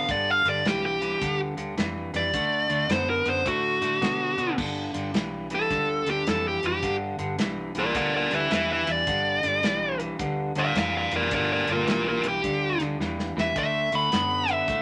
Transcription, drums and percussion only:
0.09 kick loud
0.09 closed hi-hat medium
0.45 closed hi-hat medium
0.65 snare loud
0.65 closed hi-hat medium
1.02 closed hi-hat medium
1.22 kick medium
1.22 closed hi-hat medium
1.58 closed hi-hat medium
1.78 snare loud
1.78 closed hi-hat medium
2.14 snare soft
2.14 closed hi-hat medium
2.34 kick loud
2.34 closed hi-hat medium
2.70 closed hi-hat medium
2.90 snare loud
2.90 closed hi-hat medium
3.25 closed hi-hat medium
3.46 kick loud
3.46 closed hi-hat medium
3.82 snare soft
3.82 closed hi-hat medium
4.02 kick medium
4.02 snare loud
4.02 closed hi-hat medium
4.38 closed hi-hat medium
4.58 kick loud
4.58 crash loud
4.94 closed hi-hat medium
5.14 snare loud
5.14 closed hi-hat medium
5.50 closed hi-hat medium
5.71 kick loud
5.71 snare soft
5.71 closed hi-hat medium
6.06 closed hi-hat medium
6.27 snare loud
6.27 closed hi-hat medium
6.63 closed hi-hat medium
6.83 kick loud
6.83 closed hi-hat medium
7.19 closed hi-hat medium
7.39 snare loud
7.39 closed hi-hat medium
7.75 closed hi-hat medium
7.95 kick loud
7.95 snare soft
7.95 closed hi-hat medium
8.31 snare soft
8.31 closed hi-hat medium
8.51 snare loud
8.51 closed hi-hat medium
8.87 closed hi-hat medium
9.07 kick loud
9.07 closed hi-hat medium
9.43 snare soft
9.43 closed hi-hat medium
9.63 snare loud
9.63 closed hi-hat medium
10.00 closed hi-hat medium
10.19 kick loud
10.19 closed hi-hat medium
10.55 closed hi-hat medium
10.75 snare loud
10.75 closed hi-hat medium
11.11 closed hi-hat medium
11.31 kick loud
11.31 closed hi-hat loud
11.67 closed hi-hat medium
11.88 snare loud
11.88 closed hi-hat medium
12.24 closed hi-hat medium
12.44 kick medium
12.44 closed hi-hat medium
12.80 snare soft
12.80 closed hi-hat medium
13.01 snare medium
13.19 snare medium
13.38 snare medium
13.56 kick loud
13.56 closed hi-hat medium
13.92 closed hi-hat medium
14.12 snare loud
14.12 closed hi-hat medium
14.48 closed hi-hat medium
14.68 kick loud
14.68 snare soft
14.68 closed hi-hat medium

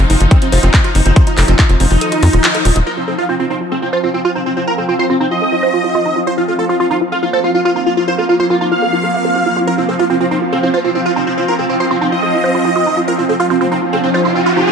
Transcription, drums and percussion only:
0.10 open hi-hat loud
0.20 closed hi-hat medium
0.31 kick loud
0.31 closed hi-hat medium
0.42 closed hi-hat medium
0.52 open hi-hat loud
0.63 closed hi-hat medium
0.74 kick loud
0.74 clap loud
0.74 closed hi-hat medium
0.84 closed hi-hat medium
0.95 open hi-hat loud
1.06 closed hi-hat medium
1.16 kick loud
1.16 closed hi-hat medium
1.27 closed hi-hat medium
1.38 clap medium
1.38 open hi-hat loud
1.48 closed hi-hat medium
1.59 kick loud
1.59 clap loud
1.59 closed hi-hat medium
1.69 closed hi-hat medium
1.80 open hi-hat loud
1.91 open hi-hat medium
2.01 closed hi-hat medium
2.12 closed hi-hat medium
2.23 open hi-hat loud
2.33 closed hi-hat medium
2.44 clap loud
2.44 closed hi-hat medium
2.55 closed hi-hat medium
2.65 open hi-hat loud
2.76 closed hi-hat medium
2.86 crash medium

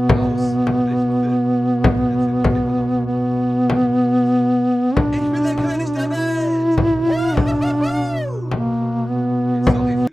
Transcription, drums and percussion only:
0.09 frame drum medium
0.67 frame drum medium
1.84 frame drum medium
2.44 frame drum medium
3.70 frame drum medium
4.97 frame drum medium
5.58 frame drum soft
6.78 frame drum medium
7.37 frame drum medium
8.51 frame drum soft
9.67 frame drum medium

